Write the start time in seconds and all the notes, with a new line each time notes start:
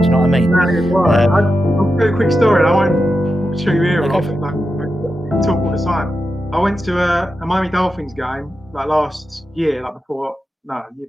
Already playing: F1 F2 E5
0.00 F3 C4 A4
0.52 F3 C4 A4
1.05 G1 G2 D5
1.63 D3 C4 F4
2.21 D3 C4 F4 B4
2.54 C5
2.87 G1 G2 B4
3.67 D3 G#3 F4
4.52 D3 G#3 F4
5.31 C2 G2 E3 G3 C4 E4 E5